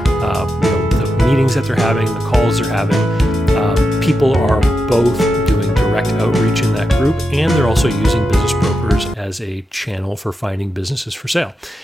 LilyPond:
<<
  \new Staff \with { instrumentName = "Grand piano" } { \time 4/4 \key fis \minor \tempo 4 = 105 << { gis'4 a'4 b'4 gis'4 | a'4 b'4 a'8 a'4 fis'8 | gis'4 a'8.~ a'32 cis''32 b'4 a'4 | cis''4 b'4 b'8 gis'4 eis'8 | } \\ { b4 e'4 e'4 b4 | cis'4 e'4 cis'8 cis'4 a8 | cis'4 cis'4 fis'4 cis'4 | eis'4 eis'4 eis'8 b4 gis8 | } >> }
  \new Staff \with { instrumentName = "Grand piano" } { \time 4/4 \key fis \minor r4. <e gis b>8 r2 | r4. <e a cis'>4. r4 | r8 <fis a cis'>8 r4. <fis a cis'>8 r4 | r4. <eis gis cis'>4. r4 | }
  \new Staff \with { instrumentName = "Picked electric bass" } { \clef bass \time 4/4 \key fis \minor e,,4. gis,,2~ gis,,8 | a,,8. a,,8. e,8 a,,4. e,,8 | r4. a,,2~ a,,8 | eis,,8. eis,,8. gis,,8 eis,,4. fis,,8 | }
  \new DrumStaff \with { instrumentName = "Drums" } \drummode { \time 4/4 <hh bd>16 hh16 hh16 hh16 sn8 <hh bd>16 hh16 <hh bd>8 hh16 hh16 sn8 hh16 hh16 | <hh bd>8 hh16 hh16 sn8 <hh bd>16 hh16 <hh bd>8 <hh bd>16 hh16 sn8 toml16 tomfh16 | <hh bd>16 hh16 hh16 hh16 sn16 hh16 <hh bd>16 hh16 <hh bd>8 hh16 hh16 sn16 hh16 hh16 hh16 | <hh bd>16 hh16 hh16 hh16 sn8 <hh bd>16 hh16 <hh bd>8 <hh bd>16 hh16 sn8 <hh bd>16 hh16 | }
>>